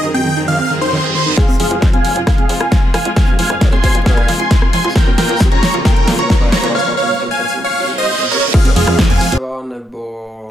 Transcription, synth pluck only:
0.03 D#3
0.14 C4
0.26 D#3
0.37 D#4
0.48 D#3
0.59 C4
0.70 D#3
0.81 D#4
0.93 D#3
1.04 C4
1.15 D#3
1.26 D#4
1.49 C4
1.60 F3
1.71 F4
1.82 F3
1.93 C4
2.05 F3
2.16 F4
2.27 F3
2.38 C4
2.49 F3
2.61 F4
2.72 F3
2.83 C4
2.94 F3
3.05 F4
3.17 F3
3.28 C4
3.39 F3
3.50 F4
3.61 F3
3.73 C4
3.84 F3
3.95 F4
4.06 F3
4.17 C4
4.28 F3
4.40 F4
4.51 F3
4.62 C4
4.73 F3
4.84 F4
4.96 F3
5.07 C#4
5.18 F3
5.29 F4
5.40 F3
5.52 C#4
5.63 F3
5.74 F4
5.96 C#4
6.08 F3
6.19 F4
6.30 F3
6.41 C#4
6.52 F3
6.64 F4
8.54 F3
8.65 C4
8.76 F3
8.87 F4
8.99 F3
9.10 C4
9.21 F3
9.32 F4

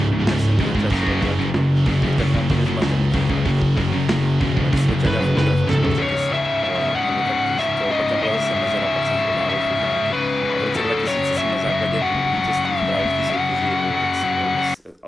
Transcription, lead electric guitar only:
5.07 B4
5.38 B4
5.70 A4
6.02 C#5
6.33 E5
6.64 E5
6.95 F#5
7.59 E5
7.91 D#5
8.23 E5
9.49 E5
10.13 B4
10.76 A4
11.07 C#5
11.38 E5
12.02 F#5
12.65 E5
13.30 F#5

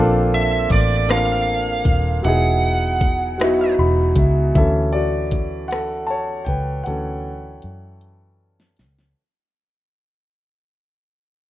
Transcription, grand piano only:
Already playing: A#3 C4 D4 F4 A4
1.08 A#3 C4 D4 F4
1.13 A#4
2.22 F#3 B3 D#4
2.27 E4 G#4
3.38 F#3 B3 D#4
3.42 E4 F#4
3.79 B5
4.18 E5
4.55 E3 F#3 C#4 A4 E5
4.93 F#4 D5
5.68 A4 F#5
6.07 C#5 A5
6.45 B4 G5
6.84 E3 F#3 C#4 A4 F#5

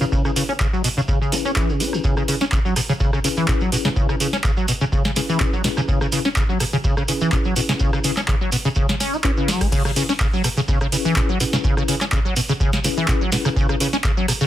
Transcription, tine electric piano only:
Already playing: C#4 E4 G#4 B4
0.36 C#4 E4 G#4 B4
1.32 C#4 E4 G#4 B4
1.56 C#4 E4 G#4 B4
1.80 C#4 E4 G#4 B4
2.28 C#4 E4 G#4 B4
3.24 C#4 E4 G#4 B4
3.48 C#4 E4 G#4 B4
3.72 C#4 E4 G#4 B4
4.20 C#4 E4 G#4 B4
5.16 C#4 E4 G#4 B4
5.40 C#4 E4 G#4 B4
5.64 C#4 E4 G#4 B4
6.12 C#4 E4 G#4 B4
7.08 C#4 E4 G#4 B4
7.32 C#4 E4 G#4 B4
7.56 C#4 E4 G#4 B4
8.04 C#4 E4 G#4 B4
9.24 C#4 E4 G#4 B4
9.37 C#4 E4 G#4 B4
9.96 C#4 E4 G#4 B4
10.92 C#4 E4 G#4 B4
11.16 C#4 E4 G#4 B4
11.40 C#4 E4 G#4 B4
11.88 C#4 E4 G#4 B4
12.84 C#4 E4 G#4 B4
13.08 C#4 E4 G#4 B4
13.32 C#4 E4 G#4 B4
13.80 C#4 E4 G#4 B4

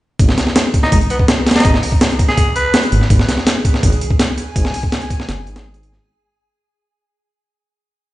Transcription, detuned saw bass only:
0.19 G#1
0.92 G#1
1.65 G#1
2.92 G#1
3.10 G#1
3.83 G#1
4.56 G#1
5.29 F#1
5.47 G#1
5.56 G#1

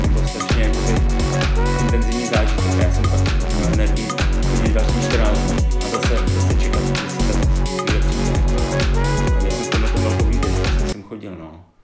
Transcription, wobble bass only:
0.04 F#1
0.50 F#1
0.73 F#1
0.96 F#1
1.43 F#1
1.79 F#1
2.58 F#2
2.81 F#2
3.27 F#1
3.40 E1
3.63 A1
3.73 F#1
4.20 F#1
4.43 F#1
4.66 F#1
5.12 F#1
5.48 F#1
6.27 F#2
6.50 F#1
7.20 F#1
7.33 F#1
7.43 F#1
7.89 F#1
8.12 F#1
8.35 F#1
8.81 F#1
9.17 F#1
9.96 F#2
10.20 F#2
10.66 F#1
10.79 E1

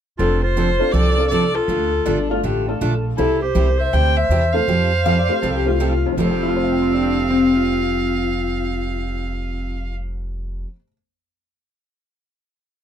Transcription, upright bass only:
0.19 F1
0.93 C2
1.68 D2
2.07 G1
2.44 A1
2.81 A#1
3.19 C2
3.55 C2
3.93 D2
4.29 E2
4.68 F2
5.43 C2
6.17 F1

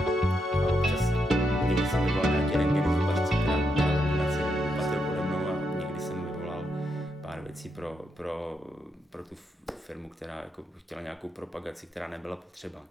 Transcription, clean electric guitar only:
0.07 muted clean electric guitar stroke
0.22 muted clean electric guitar stroke
0.53 muted clean electric guitar stroke
0.69 muted clean electric guitar stroke
0.84 A3 C#4 F#4
1.00 muted clean electric guitar stroke
1.15 muted clean electric guitar stroke
1.31 A3 D4 F#4
1.62 muted clean electric guitar stroke
1.77 A3 D4 F#4
1.93 muted clean electric guitar stroke
2.08 A3 D4 F#4
2.23 A3 D4 F#4
2.39 muted clean electric guitar stroke
2.55 muted clean electric guitar stroke
2.70 muted clean electric guitar stroke
3.01 muted clean electric guitar stroke
3.16 muted clean electric guitar stroke
3.31 A3 C#4 F#4
3.47 A3 C#4 F#4
3.77 A3 C#4
3.82 F#4

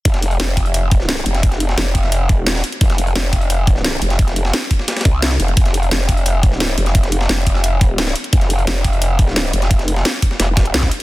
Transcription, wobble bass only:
0.05 F1
0.40 F1
1.26 F1
1.78 F1
2.38 E1
2.81 F1
3.16 F1
4.02 F1
5.05 C2
5.40 F1
5.57 F1
5.91 F1
6.78 F1
7.29 F1
8.33 F1
8.67 F1
9.53 F1
10.40 F1
10.74 C2

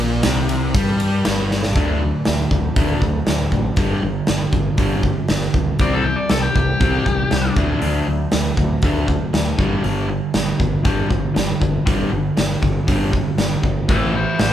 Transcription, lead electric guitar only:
5.81 D5
5.93 A4
6.04 G4
6.16 D5
6.30 A4
6.43 G4
6.56 G4
13.90 E4 C5
14.15 E4 C5
14.40 E4 C5

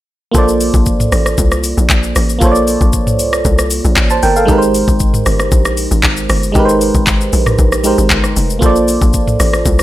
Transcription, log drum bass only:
0.35 A#1
0.74 A#1
1.12 A1
1.38 C2
1.77 A#1
1.90 A#1
2.16 A1
2.42 A#1
2.81 A#1
3.19 C2
3.45 C2
3.85 A#1
3.97 A1
4.23 G1
4.48 G#1
4.88 G#1
5.26 G1
5.52 A#1
5.91 G#1
6.03 G#1
6.30 G1
6.55 G#1
6.95 G#1
7.33 A#1
7.59 A#1
7.98 G#1
8.10 G1
8.36 F1
8.62 A#1
9.02 A#1
9.40 A1
9.66 C2

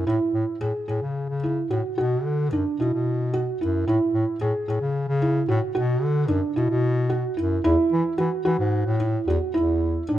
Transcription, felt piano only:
0.07 E4
0.61 G#4
0.88 G#4
1.43 E4
1.70 F#4
1.98 F#4
2.53 D4
2.80 E4
3.33 F#4
3.61 E4
3.88 E4
4.41 G#4
4.68 G#4
5.22 E4
5.48 F#4
5.75 F#4
6.28 D4
6.56 E4
7.10 F#4
7.37 E4
7.64 E4
8.18 F#4
8.45 F#4
9.00 E4
9.28 F#4
9.54 E4
10.09 D4

